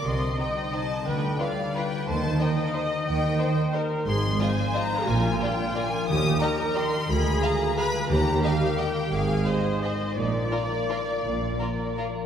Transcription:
X:1
M:3/4
L:1/16
Q:1/4=175
K:Cdor
V:1 name="Violin section"
c'4 g4 a4 | g4 f4 g4 | a4 g3 f e4 | g6 z6 |
[K:Eb] c'4 a4 b4 | a4 g4 a4 | e'4 b4 c'4 | =b4 _b4 =b4 |
b4 f4 g4 | f4 e4 c4 | d12- | d8 z4 |]
V:2 name="Viola section"
e12 | =B4 d4 B4 | c4 e8- | e4 c4 B4 |
[K:Eb] A4 c8 | F12 | G4 B8 | A8 =B4 |
G12 | A4 c4 e4 | d12- | d8- d2 z2 |]
V:3 name="Violin section"
z4 [Ec]4 [Ec]4 | z4 [F=B]4 [FB]4 | z4 [Ec]4 [Ec]4 | z4 [Ec]4 [Ec]4 |
[K:Eb] z4 [Fe]4 [Fe]4 | z4 [Fd]4 [Fd]4 | z4 [Ge]4 [Ge]4 | z4 [Af]4 [Af]4 |
z4 [Ge]4 [Ge]4 | z4 [Ac]4 [Ac]4 | z4 [FB]4 [FB]4 | z4 [FB]4 [FB]4 |]
V:4 name="Harp"
C,2 G,2 E2 G2 c2 E2 | D,2 G,2 F2 G2 =B2 F2 | E,2 E2 c2 e2 G2 c2 | E,2 E2 c2 e2 G2 c2 |
[K:Eb] A,,2 F,2 E2 F2 c2 E2 | B,,2 F,2 D2 F2 B2 D2 | E,2 E2 B2 e2 G2 B2 | D,2 A,2 F2 A2 F2 A,2 |
E,2 E2 B2 e2 G2 B2 | A,,2 A,2 E2 A2 c2 E2 | B,,2 B,2 B2 F2 B2 B,2 | B,,2 F,2 B2 F2 B2 B,2 |]
V:5 name="Cello section" clef=bass
C,4 z8 | D,4 z8 | E,4 z8 | E,4 z8 |
[K:Eb] A,,4 z8 | B,,4 z8 | E,,4 z8 | D,,4 z8 |
E,,4 z8 | A,,4 z8 | B,,4 z8 | B,,4 z8 |]
V:6 name="Double bass section" clef=bass
C,,4 z8 | D,,4 z8 | E,,4 z8 | E,,4 z8 |
[K:Eb] A,,,4 z8 | B,,,4 z8 | E,,4 z8 | D,,4 z8 |
E,,4 z8 | A,,,4 z8 | B,,,4 z8 | B,,,4 z8 |]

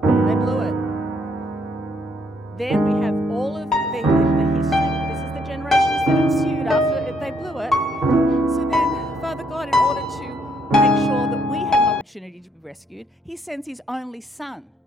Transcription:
X:1
M:4/4
L:1/8
Q:"Swing" 1/4=60
K:G#m
V:1 name="Grand piano"
f6 z a- | a =g2 g2 d2 c'- | c' b2 b2 g2 g |]
V:2 name="Grand piano" clef=bass
[G,,D,F,B,]4- [G,,D,F,B,] [D,G,]3 | [D,,C,=G,E]4 [C,E,D]4 | [C,,C,B,E]4- [C,,C,B,E] [C,G,D]3 |]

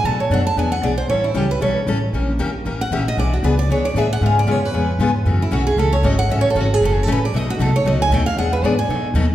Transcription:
X:1
M:4/4
L:1/8
Q:"Swing" 1/4=231
K:Emix
V:1 name="Steel-string acoustic guitar"
a c f a g f d =c | c E =G B c3 z | z4 z f e ^d | d F B d c d e f |
^e d c B4- B | z E F G A c ^d f | (3e c A F G (3A G A B d | ^d F A c d g =g =f |
f B d g3 z2 |]
V:2 name="Steel-string acoustic guitar"
[B,,F,A,DF] z [B,,F,A,DF] z [E,B,DG] z [E,B,DG] z | [E,=G,CEA] z [E,G,CEA] z [E,G,CEA] z [E,G,CEA] z | [E,^A,C=G^A] z [E,A,CGA] z [E,A,CGA] z [E,A,CGA] z | [E,B,DG] z [E,B,DG] z [E,B,DG] z [E,B,DG] z |
[C,G,B,^EG] z [C,G,B,EG] z [C,G,B,EG] z [C,G,B,EG] z | [C,E,A,CF] z [C,E,A,CF] z [C,E,A,CF] z [C,E,A,CF] z | [C,E,A,CF] z [C,E,A,CF] z [C,E,A,CF] z [C,E,A,CF] z | [B,,F,A,^DF] z [B,,F,A,DF] z [B,,F,A,DF] z [B,,F,A,DF] z |
[E,B,DG] z [E,B,DG] z [B,,F,A,^DF] z [B,,F,A,DF] z |]
V:3 name="Upright bass" clef=bass
B,,2 F,,2 E,,2 B,,,2 | A,,,2 C,,2 B,,,2 A,,,2 | ^A,,,2 =G,,,2 =A,,,2 ^A,,,2 | B,,,2 C,,2 D,,2 A,,2 |
G,,2 F,,2 ^E,,2 G,,2 | F,,2 B,,,2 C,,2 G,,,2 | A,,,2 G,,,2 F,,,2 A,,,2 | B,,,2 =C,,2 ^C,,2 ^D,,2 |
E,,2 G,,2 B,,2 ^D,,2 |]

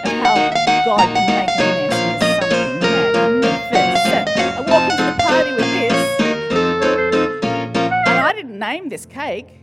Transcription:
X:1
M:3/4
L:1/16
Q:"Swing" 1/4=195
K:Bbm
V:1 name="Steel-string acoustic guitar"
a2 g3- g/2 =e/2 f2 g4 | b2 g4 f2 d4 | f4 e2 d2 c4 | B8 f4 |
g2 f4 e2 f4 | =a2 g4 f2 c4 | f4 d4 B4 | =A8 z4 |
z12 |]
V:2 name="Clarinet"
z12 | z12 | z12 | z12 |
z12 | z12 | z12 | z4 d2 c2 =A4 |
z6 g2 f2 e2 |]
V:3 name="Steel-string acoustic guitar"
[E,B,EGB]2 z2 [E,B,EGB]2 z2 [E,B,EGB]2 z2 | [E,B,EGB]2 z2 [E,B,EGB]2 z2 [E,B,EGB]2 z2 | [F,B,DFB]2 z2 [F,B,DFB]2 z2 [F,B,DFB]2 z2 | [F,B,DFB]2 z2 [F,B,DFB]2 z2 [F,B,DFB]2 z2 |
[D,F,B,DG]2 z2 [D,F,B,DG]2 z2 [D,F,B,DG]2 z2 | [F,CE=A]2 z2 [F,CEA]2 z2 [F,CEA]2 z2 | [F,B,DFB]2 z2 [F,B,DFB]2 z2 [E,B,EGB]2 z2 | [F,CE=A]2 z2 [F,CEA]2 z2 [F,CEA]2 z2 |
[F,B,DFB]2 z2 [F,B,DFB]2 z2 [F,B,DFB]2 z2 |]
V:4 name="Upright bass" clef=bass
E,,12 | B,,,4 D,,4 C,,4 | B,,,12 | F,,,12 |
G,,,4 A,,,4 G,,,4 | F,,,12 | B,,,8 E,,4 | F,,12 |
B,,,12 |]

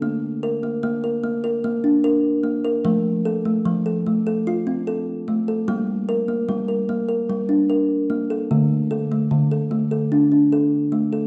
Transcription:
X:1
M:7/8
L:1/16
Q:1/4=74
K:Dm
V:1 name="Kalimba"
B,2 B B,2 B B, B2 D B2 B, B | A,2 A A,2 A A, A2 C A2 A, A | B,2 B B,2 B B, B2 D B2 B, A | A,2 A A,2 A A, A2 D A2 A, A |]
V:2 name="Kalimba" clef=bass
z4 B,4 B,6 | F,4 F,4 F6 | G,4 G,4 G,6 | D,4 D,4 D6 |]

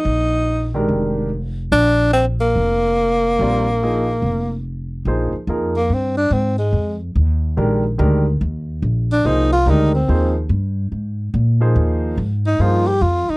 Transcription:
X:1
M:4/4
L:1/8
Q:"Swing" 1/4=144
K:Bbmix
V:1 name="Grand piano"
z3 [E,A,DGB]3 z2 | z8 | [G,CFBd] z [F,B,EAe] z4 z | [F,B,EAc] z [F,B,EAB] z4 z |
z4 [E,A,DGB] z [E,A,DGB] z | z4 [F,B,EAc] z [E,A,DGB] z | [F,B,EAc] z6 [F,B,EAc]- | [F,B,EAc]2 z2 [F,B,EAc] z3 |]
V:2 name="Tenor saxophone"
E3 z4 z | D2 C B,4- B,- | B,6 z2 | z3 B, C D C A,- |
A, z6 z | z3 D E F E C- | C z6 z | z3 E F G F E |]
V:3 name="Upright bass" clef=bass
B,,,4 F,,,4 | B,,,4 F,,,4 | B,,,4 F,,,4 | B,,, z F,,2 G,,2 A,,2 |
F,,2 E,,2 B,,,2 D,,2 | E,,2 B,,,2 C,,2 D,,2 | E,,2 G,,2 A,,2 B,,2 | E,,2 A,,2 G,,2 F,, z |]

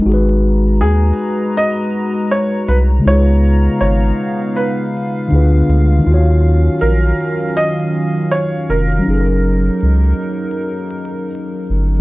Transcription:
X:1
M:4/4
L:1/8
Q:"Swing 16ths" 1/4=80
K:G#dor
V:1 name="Felt piano"
z2 G2 d2 c B | c2 c2 B3 z | z2 A2 d2 c A- | A6 z2 |]
V:2 name="Tine electric piano"
[G,DFGB]8 | [C,G,DEGB]6 [=D,=D=E=F_AB]2 | [D,DEFc]8 | [F,CDG=A^A]8 |]
V:3 name="Analog synth pad"
[G,FBa]8 | [C,B,Dea]6 [=D,_A,B,]2 | [D,F,C]8 | [F,DA]8 |]
V:4 name="Analog synth bass" clef=bass
G,,,2 D,, z4 ^B,,, | C,,2 G,,, z3 =D,, D,, | D,,2 A,,, z4 E,,, | F,,,2 C,, z4 =G,,, |]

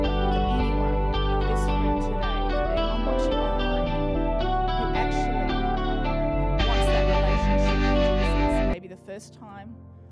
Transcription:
X:1
M:4/4
L:1/16
Q:1/4=110
K:G
V:1 name="Soft synth lead"
f4 z12 | z2 d e3 c2 d6 e2 | f12 e4 | d8 d4 e4 |]
V:2 name="Clean electric guitar"
G2 F2 D4 G2 F2 D4 | G2 F2 E4 A2 G2 D4 | F2 E2 D4 G2 F2 D4 | G2 F2 D4 G2 F2 D4 |]
V:3 name="Analog synth pad"
[G,DAB]16 | [E,B,DG]16 | [D,A,CE]16 | [G,B,D]16 |]
V:4 name="Overdriven electric guitar"
z16 | z16 | z16 | [G,,D,G,B,DG]2 [G,B,DG]6 [G,B,DG]8 |]
V:5 name="Sub bass" clef=bass
G,,,3 G,,, G,,,4 G,,,6 D,,,2 | E,,,3 E,,, E,,,4 E,,,4 D,,,2 E,,,2 | D,,,3 D,,, D,,,4 D,,,6 F,,,2 | G,,,6 G,,,8 F,,,2 |]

